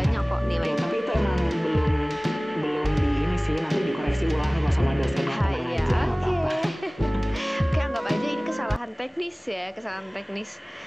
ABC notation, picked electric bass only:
X:1
M:4/4
L:1/16
Q:"Swing 16ths" 1/4=82
K:Bdor
V:1 name="Picked electric bass" clef=bass
B,,,3 z3 C,,2 z6 z =G,,, | G,,,3 z3 B,,,2 C,,4 z3 ^E,,, | F,,,3 z3 G,,,2 z6 z G,,, |]